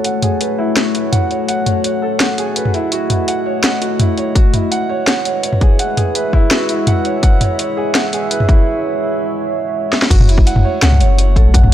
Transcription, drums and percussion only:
0.04 closed hi-hat medium
0.22 closed hi-hat medium
0.22 mid tom medium
0.41 closed hi-hat medium
0.77 snare loud
0.77 closed hi-hat medium
0.95 closed hi-hat medium
1.13 closed hi-hat medium
1.13 mid tom medium
1.31 closed hi-hat soft
1.49 closed hi-hat medium
1.66 closed hi-hat medium
1.66 mid tom soft
1.84 closed hi-hat medium
2.20 snare loud
2.20 closed hi-hat medium
2.38 closed hi-hat medium
2.56 closed hi-hat medium
2.65 mid tom soft
2.74 closed hi-hat soft
2.92 closed hi-hat medium
3.10 closed hi-hat medium
3.10 mid tom soft
3.28 closed hi-hat medium
3.64 snare loud
3.64 closed hi-hat medium
3.82 closed hi-hat medium
4.00 closed hi-hat medium
4.00 mid tom medium
4.18 closed hi-hat soft
4.35 kick loud
4.35 closed hi-hat medium
4.54 closed hi-hat medium
4.54 mid tom soft
4.72 closed hi-hat medium
5.07 snare loud
5.07 closed hi-hat medium
5.25 closed hi-hat medium
5.43 closed hi-hat medium
5.53 mid tom soft
5.61 kick loud
5.61 closed hi-hat soft
5.79 closed hi-hat medium
5.97 closed hi-hat medium
5.97 mid tom medium
6.15 closed hi-hat medium
6.33 kick medium
6.51 snare loud
6.51 closed hi-hat medium
6.69 closed hi-hat medium
6.87 closed hi-hat medium
6.87 mid tom medium
7.05 closed hi-hat soft
7.23 kick loud
7.23 closed hi-hat medium
7.41 closed hi-hat medium
7.41 mid tom medium
7.59 closed hi-hat medium
7.95 snare loud
7.95 closed hi-hat medium
8.13 closed hi-hat medium
8.31 closed hi-hat medium
8.40 mid tom medium
8.49 kick loud
8.49 closed hi-hat soft
9.93 snare medium
10.02 snare medium
10.10 kick loud
10.10 closed hi-hat medium
10.10 mid tom medium
10.10 crash loud
10.20 mid tom medium
10.29 closed hi-hat medium
10.38 kick loud
10.47 closed hi-hat medium
10.56 mid tom medium
10.82 snare loud
10.82 closed hi-hat medium
10.92 mid tom medium
11.00 closed hi-hat medium
11.18 closed hi-hat medium
11.36 kick medium
11.36 closed hi-hat soft
11.54 kick loud
11.54 closed hi-hat medium
11.54 mid tom medium
11.64 mid tom medium

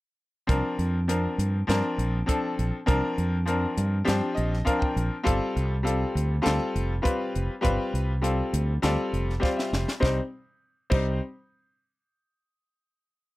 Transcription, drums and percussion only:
0.49 kick loud
0.49 closed hi-hat medium
0.79 closed hi-hat medium
1.09 closed hi-hat medium
1.39 closed hi-hat medium
1.69 snare medium
1.69 closed hi-hat medium
1.99 closed hi-hat medium
2.29 kick medium
2.29 closed hi-hat medium
2.59 closed hi-hat medium
2.88 kick loud
2.88 closed hi-hat medium
3.18 closed hi-hat medium
3.48 closed hi-hat medium
3.77 closed hi-hat medium
4.08 snare loud
4.08 closed hi-hat medium
4.37 closed hi-hat medium
4.54 snare soft
4.67 kick medium
4.67 closed hi-hat medium
4.82 kick medium
4.97 closed hi-hat medium
5.27 kick loud
5.27 closed hi-hat medium
5.57 closed hi-hat medium
5.87 closed hi-hat medium
6.17 closed hi-hat medium
6.46 snare loud
6.46 closed hi-hat medium
6.76 closed hi-hat medium
7.05 kick medium
7.05 closed hi-hat medium
7.36 closed hi-hat medium
7.65 kick loud
7.65 closed hi-hat medium
7.95 closed hi-hat medium
8.24 closed hi-hat medium
8.54 closed hi-hat medium
8.83 snare medium
8.83 closed hi-hat medium
9.14 closed hi-hat medium
9.30 snare soft
9.43 kick medium
9.43 snare medium
9.59 snare medium
9.73 snare medium
9.88 snare medium
10.03 kick loud
10.03 snare medium
10.91 kick loud
10.91 crash medium

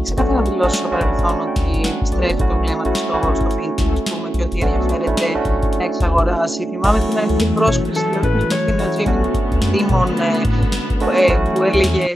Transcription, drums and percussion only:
0.08 closed hi-hat medium
0.18 kick loud
0.18 closed hi-hat medium
0.46 closed hi-hat medium
0.63 closed hi-hat soft
0.73 snare loud
0.73 closed hi-hat medium
1.01 kick medium
1.01 closed hi-hat medium
1.19 kick medium
1.19 closed hi-hat soft
1.29 closed hi-hat medium
1.56 kick medium
1.56 snare medium
1.56 closed hi-hat medium
1.74 kick medium
1.74 closed hi-hat medium
1.84 snare loud
1.84 closed hi-hat medium
2.02 kick medium
2.12 closed hi-hat medium
2.30 closed hi-hat medium
2.39 kick loud
2.39 closed hi-hat medium
2.68 closed hi-hat medium
2.85 closed hi-hat soft
2.95 snare loud
2.95 closed hi-hat medium
3.23 kick medium
3.23 closed hi-hat medium
3.41 kick medium
3.41 closed hi-hat soft
3.51 closed hi-hat medium
3.78 kick loud
3.78 snare medium
3.78 closed hi-hat medium
3.96 closed hi-hat medium
4.06 snare loud
4.06 closed hi-hat medium
4.34 closed hi-hat medium
4.52 closed hi-hat medium
4.61 kick loud
4.61 closed hi-hat medium
4.89 closed hi-hat medium
5.07 closed hi-hat soft
5.17 snare loud
5.17 closed hi-hat medium
5.45 kick medium
5.45 closed hi-hat medium
5.62 kick medium
5.62 closed hi-hat soft
5.73 closed hi-hat medium
6.00 kick medium
6.00 closed hi-hat medium
6.18 kick medium
6.18 closed hi-hat medium
6.84 kick loud
6.84 closed hi-hat medium
6.84 crash medium
7.01 closed hi-hat medium
7.12 closed hi-hat medium
7.29 closed hi-hat medium
7.40 snare loud
7.40 closed hi-hat medium
7.57 closed hi-hat medium
7.67 kick medium
7.67 closed hi-hat medium
7.85 closed hi-hat medium
7.95 closed hi-hat medium
8.13 closed hi-hat medium
8.23 kick loud
8.23 closed hi-hat medium
8.41 closed hi-hat medium
8.50 snare loud
8.50 closed hi-hat medium
8.68 kick medium
8.68 closed hi-hat soft
8.79 open hi-hat medium
8.96 closed hi-hat medium
9.06 kick loud
9.06 closed hi-hat medium
9.24 closed hi-hat medium
9.34 kick medium
9.34 closed hi-hat medium
9.51 kick medium
9.51 closed hi-hat soft
9.62 snare loud
9.62 closed hi-hat medium
9.79 closed hi-hat medium
9.89 kick loud
9.89 closed hi-hat medium
10.07 closed hi-hat medium
10.17 closed hi-hat medium
10.34 closed hi-hat medium
10.45 kick loud
10.45 closed hi-hat medium
10.62 kick loud
10.62 closed hi-hat medium
10.72 snare loud
10.72 closed hi-hat medium
10.90 kick medium
10.90 closed hi-hat soft
11.00 open hi-hat medium
11.18 closed hi-hat medium
11.28 kick loud
11.28 closed hi-hat medium
11.46 closed hi-hat medium
11.56 closed hi-hat medium
11.73 closed hi-hat soft
11.84 snare loud
11.84 closed hi-hat medium
12.01 closed hi-hat medium

